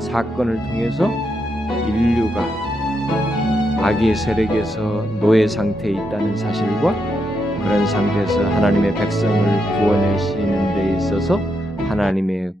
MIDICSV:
0, 0, Header, 1, 6, 480
1, 0, Start_track
1, 0, Key_signature, 3, "major"
1, 0, Tempo, 465477
1, 542, Time_signature, 6, 3, 24, 8
1, 3892, Tempo, 479233
1, 6772, Tempo, 466926
1, 12412, End_track
2, 0, Start_track
2, 0, Title_t, "Violin section"
2, 0, Program_c, 0, 48
2, 546, Note_on_c, 0, 76, 59
2, 992, Note_off_c, 0, 76, 0
2, 1031, Note_on_c, 0, 81, 58
2, 1269, Note_off_c, 0, 81, 0
2, 1271, Note_on_c, 0, 80, 58
2, 1741, Note_on_c, 0, 78, 62
2, 1749, Note_off_c, 0, 80, 0
2, 1978, Note_off_c, 0, 78, 0
2, 1995, Note_on_c, 0, 80, 70
2, 2457, Note_off_c, 0, 80, 0
2, 2462, Note_on_c, 0, 83, 73
2, 2700, Note_off_c, 0, 83, 0
2, 2706, Note_on_c, 0, 81, 76
2, 3180, Note_off_c, 0, 81, 0
2, 3186, Note_on_c, 0, 80, 78
2, 3419, Note_off_c, 0, 80, 0
2, 3420, Note_on_c, 0, 78, 81
2, 3895, Note_off_c, 0, 78, 0
2, 3900, Note_on_c, 0, 81, 67
2, 4127, Note_off_c, 0, 81, 0
2, 4129, Note_on_c, 0, 80, 74
2, 4367, Note_off_c, 0, 80, 0
2, 4372, Note_on_c, 0, 78, 62
2, 4609, Note_off_c, 0, 78, 0
2, 4612, Note_on_c, 0, 80, 55
2, 4846, Note_off_c, 0, 80, 0
2, 4859, Note_on_c, 0, 73, 48
2, 6038, Note_off_c, 0, 73, 0
2, 6312, Note_on_c, 0, 76, 45
2, 6979, Note_off_c, 0, 76, 0
2, 7013, Note_on_c, 0, 73, 46
2, 7728, Note_on_c, 0, 76, 55
2, 7734, Note_off_c, 0, 73, 0
2, 8430, Note_off_c, 0, 76, 0
2, 8447, Note_on_c, 0, 76, 56
2, 9143, Note_off_c, 0, 76, 0
2, 9160, Note_on_c, 0, 76, 59
2, 9829, Note_off_c, 0, 76, 0
2, 9862, Note_on_c, 0, 74, 54
2, 10589, Note_off_c, 0, 74, 0
2, 10591, Note_on_c, 0, 76, 47
2, 11304, Note_off_c, 0, 76, 0
2, 11321, Note_on_c, 0, 76, 47
2, 11831, Note_off_c, 0, 76, 0
2, 12412, End_track
3, 0, Start_track
3, 0, Title_t, "Violin section"
3, 0, Program_c, 1, 48
3, 24, Note_on_c, 1, 66, 39
3, 279, Note_off_c, 1, 66, 0
3, 292, Note_on_c, 1, 68, 35
3, 534, Note_off_c, 1, 68, 0
3, 1029, Note_on_c, 1, 64, 40
3, 1032, Note_on_c, 1, 69, 40
3, 1138, Note_off_c, 1, 64, 0
3, 1140, Note_off_c, 1, 69, 0
3, 1740, Note_on_c, 1, 66, 47
3, 1742, Note_on_c, 1, 71, 49
3, 1855, Note_off_c, 1, 66, 0
3, 1855, Note_off_c, 1, 71, 0
3, 2468, Note_on_c, 1, 71, 54
3, 2469, Note_off_c, 1, 71, 0
3, 2469, Note_on_c, 1, 71, 52
3, 2576, Note_off_c, 1, 71, 0
3, 3176, Note_on_c, 1, 73, 54
3, 3178, Note_on_c, 1, 69, 53
3, 3286, Note_off_c, 1, 73, 0
3, 3287, Note_off_c, 1, 69, 0
3, 3896, Note_on_c, 1, 71, 53
3, 3904, Note_on_c, 1, 69, 52
3, 4003, Note_off_c, 1, 71, 0
3, 4007, Note_off_c, 1, 69, 0
3, 4604, Note_on_c, 1, 64, 37
3, 4606, Note_on_c, 1, 71, 40
3, 4717, Note_off_c, 1, 64, 0
3, 4719, Note_off_c, 1, 71, 0
3, 5342, Note_on_c, 1, 69, 37
3, 5343, Note_on_c, 1, 64, 35
3, 5448, Note_off_c, 1, 69, 0
3, 5449, Note_off_c, 1, 64, 0
3, 6084, Note_on_c, 1, 69, 32
3, 6088, Note_on_c, 1, 64, 32
3, 6184, Note_off_c, 1, 69, 0
3, 6186, Note_off_c, 1, 64, 0
3, 6312, Note_on_c, 1, 64, 72
3, 6392, Note_off_c, 1, 64, 0
3, 6552, Note_on_c, 1, 66, 64
3, 6775, Note_off_c, 1, 66, 0
3, 6783, Note_on_c, 1, 68, 63
3, 7018, Note_off_c, 1, 68, 0
3, 7027, Note_on_c, 1, 66, 59
3, 7260, Note_off_c, 1, 66, 0
3, 7260, Note_on_c, 1, 62, 59
3, 7497, Note_off_c, 1, 62, 0
3, 7507, Note_on_c, 1, 64, 66
3, 7741, Note_off_c, 1, 64, 0
3, 7749, Note_on_c, 1, 68, 84
3, 8095, Note_off_c, 1, 68, 0
3, 8098, Note_on_c, 1, 66, 72
3, 8145, Note_off_c, 1, 66, 0
3, 8223, Note_on_c, 1, 64, 77
3, 8305, Note_off_c, 1, 64, 0
3, 8452, Note_on_c, 1, 71, 90
3, 8534, Note_off_c, 1, 71, 0
3, 8680, Note_on_c, 1, 68, 72
3, 8762, Note_off_c, 1, 68, 0
3, 8930, Note_on_c, 1, 64, 68
3, 9012, Note_off_c, 1, 64, 0
3, 9158, Note_on_c, 1, 64, 88
3, 9241, Note_off_c, 1, 64, 0
3, 9409, Note_on_c, 1, 66, 75
3, 9634, Note_off_c, 1, 66, 0
3, 9651, Note_on_c, 1, 68, 71
3, 9874, Note_off_c, 1, 68, 0
3, 9891, Note_on_c, 1, 66, 66
3, 10120, Note_off_c, 1, 66, 0
3, 10124, Note_on_c, 1, 64, 66
3, 10356, Note_on_c, 1, 62, 58
3, 10357, Note_off_c, 1, 64, 0
3, 10438, Note_off_c, 1, 62, 0
3, 10595, Note_on_c, 1, 61, 64
3, 11306, Note_off_c, 1, 61, 0
3, 12056, Note_on_c, 1, 64, 76
3, 12138, Note_off_c, 1, 64, 0
3, 12307, Note_on_c, 1, 68, 67
3, 12389, Note_off_c, 1, 68, 0
3, 12412, End_track
4, 0, Start_track
4, 0, Title_t, "Viola section"
4, 0, Program_c, 2, 48
4, 0, Note_on_c, 2, 56, 36
4, 0, Note_on_c, 2, 59, 41
4, 326, Note_off_c, 2, 56, 0
4, 335, Note_off_c, 2, 59, 0
4, 1029, Note_on_c, 2, 61, 42
4, 1034, Note_on_c, 2, 57, 42
4, 1139, Note_off_c, 2, 61, 0
4, 1141, Note_off_c, 2, 57, 0
4, 1750, Note_on_c, 2, 59, 49
4, 1754, Note_on_c, 2, 54, 50
4, 1860, Note_off_c, 2, 59, 0
4, 1862, Note_off_c, 2, 54, 0
4, 2470, Note_on_c, 2, 52, 57
4, 2471, Note_on_c, 2, 59, 54
4, 2576, Note_off_c, 2, 52, 0
4, 2577, Note_off_c, 2, 59, 0
4, 3186, Note_on_c, 2, 52, 57
4, 3187, Note_on_c, 2, 64, 58
4, 3292, Note_off_c, 2, 52, 0
4, 3292, Note_off_c, 2, 64, 0
4, 3893, Note_on_c, 2, 54, 51
4, 3893, Note_on_c, 2, 62, 53
4, 4002, Note_off_c, 2, 54, 0
4, 4002, Note_off_c, 2, 62, 0
4, 4607, Note_on_c, 2, 62, 44
4, 4608, Note_on_c, 2, 52, 43
4, 4719, Note_off_c, 2, 62, 0
4, 4720, Note_off_c, 2, 52, 0
4, 5339, Note_on_c, 2, 61, 37
4, 5340, Note_on_c, 2, 52, 34
4, 5447, Note_off_c, 2, 61, 0
4, 5448, Note_off_c, 2, 52, 0
4, 5577, Note_on_c, 2, 54, 45
4, 5657, Note_off_c, 2, 54, 0
4, 5809, Note_on_c, 2, 52, 32
4, 6050, Note_off_c, 2, 52, 0
4, 6059, Note_on_c, 2, 54, 38
4, 6289, Note_on_c, 2, 69, 49
4, 6294, Note_on_c, 2, 61, 44
4, 6299, Note_off_c, 2, 54, 0
4, 6970, Note_off_c, 2, 61, 0
4, 7019, Note_on_c, 2, 61, 50
4, 7688, Note_off_c, 2, 69, 0
4, 7723, Note_off_c, 2, 61, 0
4, 7745, Note_on_c, 2, 71, 54
4, 7746, Note_on_c, 2, 59, 51
4, 8439, Note_off_c, 2, 59, 0
4, 8450, Note_on_c, 2, 68, 60
4, 8453, Note_off_c, 2, 71, 0
4, 8456, Note_on_c, 2, 59, 64
4, 9147, Note_off_c, 2, 59, 0
4, 9150, Note_on_c, 2, 69, 55
4, 9152, Note_on_c, 2, 61, 60
4, 9158, Note_off_c, 2, 68, 0
4, 9824, Note_off_c, 2, 69, 0
4, 9826, Note_off_c, 2, 61, 0
4, 9869, Note_on_c, 2, 62, 59
4, 9871, Note_on_c, 2, 69, 58
4, 10569, Note_off_c, 2, 69, 0
4, 10581, Note_on_c, 2, 69, 50
4, 10582, Note_on_c, 2, 61, 47
4, 10592, Note_off_c, 2, 62, 0
4, 11298, Note_off_c, 2, 69, 0
4, 11299, Note_off_c, 2, 61, 0
4, 11312, Note_on_c, 2, 59, 48
4, 11317, Note_on_c, 2, 68, 52
4, 11837, Note_off_c, 2, 59, 0
4, 11839, Note_off_c, 2, 68, 0
4, 12412, End_track
5, 0, Start_track
5, 0, Title_t, "Cello section"
5, 0, Program_c, 3, 48
5, 0, Note_on_c, 3, 40, 41
5, 305, Note_off_c, 3, 40, 0
5, 539, Note_on_c, 3, 37, 45
5, 1142, Note_off_c, 3, 37, 0
5, 1258, Note_on_c, 3, 38, 42
5, 1862, Note_off_c, 3, 38, 0
5, 1984, Note_on_c, 3, 40, 52
5, 2579, Note_off_c, 3, 40, 0
5, 2701, Note_on_c, 3, 37, 57
5, 3295, Note_off_c, 3, 37, 0
5, 3422, Note_on_c, 3, 38, 63
5, 4013, Note_off_c, 3, 38, 0
5, 4132, Note_on_c, 3, 40, 56
5, 4729, Note_off_c, 3, 40, 0
5, 4846, Note_on_c, 3, 45, 41
5, 5449, Note_off_c, 3, 45, 0
5, 5573, Note_on_c, 3, 40, 38
5, 6179, Note_off_c, 3, 40, 0
5, 6298, Note_on_c, 3, 45, 46
5, 6972, Note_off_c, 3, 45, 0
5, 7005, Note_on_c, 3, 40, 54
5, 7716, Note_off_c, 3, 40, 0
5, 7729, Note_on_c, 3, 44, 57
5, 8442, Note_on_c, 3, 40, 64
5, 8445, Note_off_c, 3, 44, 0
5, 9140, Note_off_c, 3, 40, 0
5, 9147, Note_on_c, 3, 45, 57
5, 9823, Note_off_c, 3, 45, 0
5, 9857, Note_on_c, 3, 42, 52
5, 10583, Note_on_c, 3, 40, 49
5, 10586, Note_off_c, 3, 42, 0
5, 11811, Note_off_c, 3, 40, 0
5, 12047, Note_on_c, 3, 37, 61
5, 12412, Note_off_c, 3, 37, 0
5, 12412, End_track
6, 0, Start_track
6, 0, Title_t, "Double bass section"
6, 0, Program_c, 4, 48
6, 0, Note_on_c, 4, 28, 42
6, 305, Note_off_c, 4, 28, 0
6, 544, Note_on_c, 4, 37, 46
6, 1145, Note_off_c, 4, 37, 0
6, 1260, Note_on_c, 4, 38, 46
6, 1863, Note_off_c, 4, 38, 0
6, 1987, Note_on_c, 4, 28, 57
6, 2580, Note_off_c, 4, 28, 0
6, 2703, Note_on_c, 4, 37, 58
6, 3297, Note_off_c, 4, 37, 0
6, 3420, Note_on_c, 4, 38, 60
6, 4012, Note_off_c, 4, 38, 0
6, 4131, Note_on_c, 4, 28, 55
6, 4729, Note_off_c, 4, 28, 0
6, 4843, Note_on_c, 4, 33, 41
6, 5448, Note_off_c, 4, 33, 0
6, 5566, Note_on_c, 4, 28, 37
6, 6176, Note_off_c, 4, 28, 0
6, 6294, Note_on_c, 4, 33, 50
6, 6970, Note_off_c, 4, 33, 0
6, 7012, Note_on_c, 4, 28, 49
6, 7719, Note_off_c, 4, 28, 0
6, 7740, Note_on_c, 4, 32, 55
6, 8447, Note_on_c, 4, 28, 65
6, 8450, Note_off_c, 4, 32, 0
6, 9142, Note_off_c, 4, 28, 0
6, 9151, Note_on_c, 4, 33, 58
6, 9825, Note_off_c, 4, 33, 0
6, 9867, Note_on_c, 4, 30, 59
6, 10579, Note_on_c, 4, 28, 48
6, 10591, Note_off_c, 4, 30, 0
6, 11809, Note_off_c, 4, 28, 0
6, 12046, Note_on_c, 4, 37, 59
6, 12412, Note_off_c, 4, 37, 0
6, 12412, End_track
0, 0, End_of_file